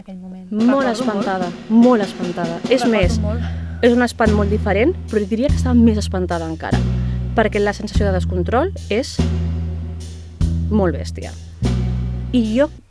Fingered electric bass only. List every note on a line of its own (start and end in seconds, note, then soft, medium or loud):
3.03 4.22 E2 medium
4.26 5.45 E2 medium
5.49 6.68 E2 medium
6.72 7.91 B1 medium
7.95 9.13 E2 medium
9.19 10.37 E2 medium
10.41 11.59 E2 medium
11.62 12.78 B1 medium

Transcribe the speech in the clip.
aquell moment. Molt recordo espantada, molt, espantada. Ho És més, Molt. és un espant molt diferent, però diria que estava més espantada encara, perquè la sensació de descontrol és molt bèstia. I jo,